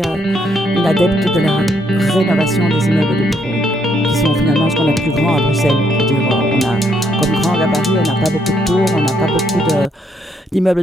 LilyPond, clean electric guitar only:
\new Staff \with { instrumentName = "Clean electric guitar" } { \time 4/4 \key g \minor \tempo 4 = 146 g'16 g16 g16 fis'16 g16 g'16 g16 g'16 g16 a'16 g16 g16 a'16 g16 g'16 g16 | g16 r16 g16 g16 fis'16 g16 g16 a'16 g16 g16 bes'16 g16 g16 bes'16 g16 g16 | bes'16 d'16 d'16 a'16 d'16 bes'16 d'16 bes'16 d'16 c''16 d'16 d'16 c''16 d'16 bes'16 d'16 | d'16 r16 d'16 d'16 a'16 d'16 d'16 c''16 d'16 d'16 a'16 d'16 d'16 g'16 d'16 d'16 |
g'16 g16 g16 fis'16 g16 g'16 g16 g'16 g16 a'16 g16 g16 a'16 g16 g'16 g16 | g16 r16 g16 g16 fis'16 g16 g16 a'16 g16 g16 bes'16 g16 g16 bes'16 g16 g16 | }